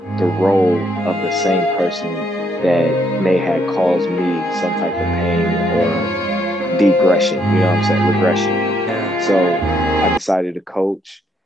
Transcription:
0.01 G#2 C3 C4 G#4
0.25 D#3
0.48 G#3 A#4
0.65 G#4
0.73 C4 G4
0.86 G#4
0.96 G#3 G#4 F5
1.18 D#3
1.39 C3
1.60 D#3
1.79 G#3 G#4 D#5
2.01 C4
2.21 G#3
2.38 D#3
2.58 C3 D#4 C5
2.80 D#3
3.01 G#3
3.19 D#3
3.38 C3 C#4 A#4
3.59 D#3
3.79 G#3
3.98 D#3
4.17 C3 C4 G#4
4.36 D#3
4.54 G#3
4.75 D#3
4.94 F2 C3 G#3 F4
5.14 F3
5.35 G#3
5.59 F3
5.80 C3 F4 C#5
6.02 F3
6.21 G#3
6.40 F3
6.60 C3 F4 C5
6.79 F3
6.99 G#3
7.19 F3
7.37 G#2 C3 C4 G#4
7.57 F3
7.76 C3
7.95 F3
8.13 C3 A#3 G4
8.33 F3
8.53 C3
8.71 F3
8.88 C3 G#3 F4
9.08 F3
9.27 C3
9.46 F3
9.60 D#2 C4 G#4
9.65 C3
9.83 D#3
10.05 F#3

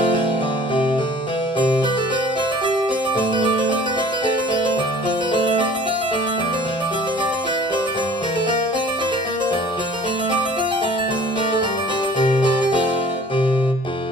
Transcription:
Already playing: F3 A3 C4 F4
0.13 E3
0.41 D3
0.70 C3
0.98 D3
1.27 E3
1.55 C3 C5
1.82 G3 B4
1.97 A4
2.10 C4 B4
2.36 E4 C5
2.51 D5
2.61 G4 E5
2.89 C4 C5
3.05 D5
3.15 A2 C5
3.33 B4
3.42 A3 D5
3.58 C5
3.69 C4 D5
3.86 B4
3.96 E4 C5
4.12 B4
4.22 C4 A4
4.38 C5
4.48 A3 B4
4.65 C5
4.77 D2 D5
5.03 F3 C5
5.21 B4
5.31 A3 C5
5.47 E5
5.58 C4 D5
5.75 E5
5.85 F4 F5
6.01 E5
6.11 A3 D5
6.27 E5
6.38 E2 D5
6.53 C5
6.65 E3
6.80 D5
6.91 G3 E5
7.07 C5
7.17 C4 D5
7.33 C5
7.44 E4 B4
7.70 G3 C5
7.86 D5
7.95 G2 C5
8.21 E3 A#4
8.36 A4
8.46 A#3 A#4
8.73 C4 C5
8.88 D5
8.99 E4 C5
9.12 A#4
9.25 A#3
9.40 C5
9.51 F2 D5
9.77 F3 C5
9.93 A#4
10.04 A3 C5
10.19 E5
10.30 C4 D5
10.45 E5
10.57 F4 F5
10.71 G5
10.81 A3 A#5
10.98 A5
11.09 D2 C5
11.36 A3 D4 A#4
11.52 A4
11.62 G2 A#4
11.77 D5
11.88 G3 D4 C5
12.03 D5
12.15 C3 A#4
12.42 G3 C4 A4
12.61 G4
12.72 F3 A3 C4 F4
13.30 C3
13.85 F2

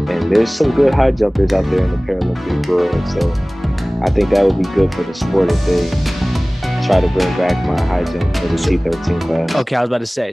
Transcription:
0.07 G#3 B3 D4 E4
0.21 E2
0.35 G#3 B3 D4 F#4, finger snap
0.64 A1 G#3 B3 D4 E4
0.93 B1, kick, swell
1.35 B1, kick
1.50 D2, finger snap
1.64 F#3 B3 D4 F#4
1.78 B1, kick
2.21 B1 D4 A4
2.35 F#3 B3 D4 E4
2.50 D2
2.64 finger snap
2.78 F#3 B3 D4 F#4
2.92 F#1 F#3 A#3 C#4 E4
3.21 F#1, kick, closed hi-hat
3.35 closed hi-hat
3.49 closed hi-hat
3.64 F#1, kick
3.78 A#1, finger snap, closed hi-hat
4.07 A1, kick, closed hi-hat
4.21 F#3 A#3 C#4 E4, closed hi-hat
4.35 closed hi-hat
4.50 A#1
4.64 F#3 A#3 C#4 F#4, closed hi-hat
4.78 F#1
4.92 F#3 A#3 C#4 E4, finger snap, closed hi-hat
5.21 A#1 F#3 A#3 C#4 E4, closed hi-hat
5.48 B1 F#3 B3 D4 F#4 D5, kick, closed hi-hat, crash, downlifter
5.78 muted clean electric guitar stroke, closed hi-hat
5.92 D2 D4, kick
6.06 F#3 B3 D4 F#4, snare, clap, closed hi-hat
6.21 B1
6.35 B2 E4, kick, closed hi-hat
6.63 B2 F#3 B3 D4 F#4 F#5, muted clean electric guitar stroke, closed hi-hat
6.78 D4
6.91 A3 A5, kick, closed hi-hat
7.07 B1
7.20 B2 F#3 B3 D4 F#4 G#5, muted clean electric guitar stroke, snare, clap, closed hi-hat
7.35 B3
7.48 B1 B3 F#5, closed hi-hat
7.64 D2
7.77 E2 G#3 B3 D4 E4 E5, kick, closed hi-hat
8.06 D5, muted clean electric guitar stroke, closed hi-hat
8.21 F#2 F#4, kick
8.34 G#3 B3 D4 E4 E5, snare, clap, closed hi-hat
8.50 E2
8.64 E3 G#4, kick, closed hi-hat
8.92 G#3 B3 D4 F#4, muted clean electric guitar stroke, closed hi-hat
9.07 E2
9.21 E3 E4, closed hi-hat
9.35 D4
9.49 G#3 B3 D4 E4, muted clean electric guitar stroke, snare, clap, closed hi-hat

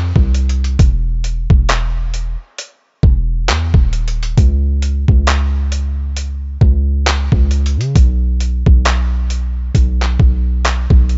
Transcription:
Already playing: F2
0.16 C2, kick
0.34 closed hi-hat
0.49 closed hi-hat
0.64 closed hi-hat
0.79 E1, kick, closed hi-hat
1.24 closed hi-hat
1.50 E1, kick
1.69 clap, closed hi-hat
2.14 closed hi-hat
2.58 closed hi-hat
3.03 E1, kick
3.48 E2, clap, closed hi-hat
3.74 D#1, kick
3.93 closed hi-hat
4.08 closed hi-hat
4.23 closed hi-hat
4.37 C#2, kick, closed hi-hat
4.82 closed hi-hat
5.08 C#2, kick
5.27 clap, closed hi-hat
5.72 closed hi-hat
6.17 closed hi-hat
6.61 C#2, kick
7.06 clap, closed hi-hat
7.32 C#2, kick
7.51 closed hi-hat
7.66 closed hi-hat
7.77 C#3
7.81 closed hi-hat
7.96 B1, kick, closed hi-hat
8.40 closed hi-hat
8.66 B1, kick
8.85 clap, closed hi-hat
9.30 closed hi-hat
9.75 B1, kick, closed hi-hat
10.02 clap
10.20 B1, kick
10.65 clap, closed hi-hat
10.90 B1, kick
11.09 closed hi-hat

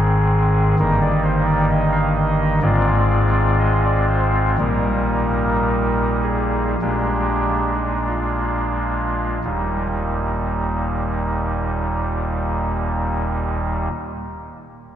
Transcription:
Already playing: G#1 G#2 D#3 C4 G#4
0.79 G1 G2 D#3 A#3 D#4 A#4
1.02 D5
1.24 C5
1.46 D5
1.70 D#5
1.92 F5
2.16 D#5
2.62 G#1 G#2 G#3 C4 F4 D5
3.59 D#5
3.85 D5
4.08 C5
4.58 A#1 A#2 G3 A#3 D#4 A#4
6.23 G#4
6.81 A#1 A#2 G#3 A#3 D4 G4
7.74 D#4
8.07 F4
9.44 D#1 D#2 A#2 G3 A#3 D#4

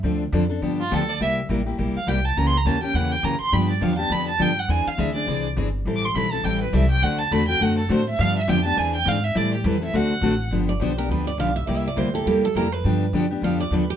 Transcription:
0.03 D2 D3 F3 C4 D4 A4
0.32 F2 D3 F3 C4 D4 A4
0.50 C4 D4 A4
0.62 G2 D3 F3 B3 D4 G4
0.81 F4
0.91 D2 D3 F3 B3 D4 G4 A4
1.10 D5
1.20 C2 C3 G3 A#3 E4 G4 E5
1.49 A1 C3 G3 A#3 E4 G4
1.66 A#3 E4 G4
1.78 A#1 C3 G3 A#3 E4 G4
1.95 F5, muted upright bass stroke
2.07 C2 C3 G3 A#3 E4 G4 G5
2.25 A5
2.37 C#2 C#3 E3 A#3 C#4 G4 A#5
2.47 C6
2.58 A#5
2.65 D#2 C#3 E3 A#3 C#4 G4 A5
2.83 A#3 C#4 G4 G5
2.94 E2 C#3 E3 A#3 C#4 G4 F#5
3.12 G5
3.23 F#2 C#3 E3 A#3 C#4 G4 A#5
3.40 C6, muted upright bass stroke
3.52 G2 D3 F3 B3 D4 G4 B5
3.71 D5
3.81 E2 D3 F3 B3 D4 G4 F5
3.99 B3 D4 G4 A5
4.10 F2 D3 F3 B3 D4 G4 B5
4.29 A5
4.39 G2 D3 F3 B3 D4 G4 G5
4.59 F#5
4.68 E2 E3 C4 D4 G#4 G#5
4.86 F5, muted upright bass stroke
4.98 D2 E3 C4 D4 G#4 E5
5.15 C4 D4 G#4 D5
5.27 C2 E3 C4 D4 G#4
5.56 G1 E3 C4 D4 G#4
5.85 A1 E3 G3 C4 E4 A4
5.96 D6
6.05 C6
6.15 B1 E3 G3 C4 E4 A4 B5
6.32 C4 E4 A4 A5
6.44 A1 E3 G3 C4 E4 A4 G5
6.61 B4
6.73 C2 E3 G3 C4 E4 A4 E5
6.91 G5
7.02 D2 D3 A3 C4 F#4 A4 F#5
7.18 A5
7.31 E2 D3 A3 C4 F#4 A4 B5
7.48 C4 F#4 A4 G5
7.60 F#2 D3 A3 C4 F#4 A4 F#5
7.79 A4
7.89 A2 D3 A3 C4 F#4 A4 C5
8.09 E5
8.19 G2 D3 F3 B3 D4 G4 F5
8.38 E5
8.48 F2 D3 F3 B3 D4 G4 G5
8.65 B3 D4 G4 A5
8.77 E2 E3 C4 D4 G#4 G#5
8.96 G5
9.05 G#2 E3 C4 D4 G#4 F5
9.24 E5
9.35 A2 E3 G3 C4 E4 A4 D5
9.54 G4
9.64 E2 E3 G3 C4 E4 A4 B4
9.81 C4 E4 A4 E5
9.93 D2 D3 A3 C4 F#4 A4 F#5
10.21 A1 D3 A3 C4 F#4 A4
10.51 G1 D3 F3 B3 D4 G4
10.69 D5
10.80 B1 D3 F3 B3 D4 G4 C5
10.98 B3 D4 G4 A#4
11.09 D2 D3 F3 B3 D4 G4 B4
11.27 D5
11.38 B1 D3 F3 B3 D4 G4 F5
11.56 E5
11.67 C2 C3 G3 A#3 E4 G4 D5
11.77 E5
11.88 D5
11.96 D2 C3 G3 A#3 E4 G4 C5
12.14 A#3 E4 G4 A4
12.26 E2 C3 G3 A#3 E4 G4
12.45 A4
12.55 F2 C3 G3 A#3 E4 G4 A#4
12.72 B4
12.84 G2 D3 F3 B3 D4 G4
13.13 F#2 D3 F3 B3 D4 G4
13.30 B3 D4 G4
13.42 F2 D3 F3 B3 D4 G4 F5
13.60 D5
13.71 D#2 D3 F3 B3 D4 G4 B4
13.90 G4

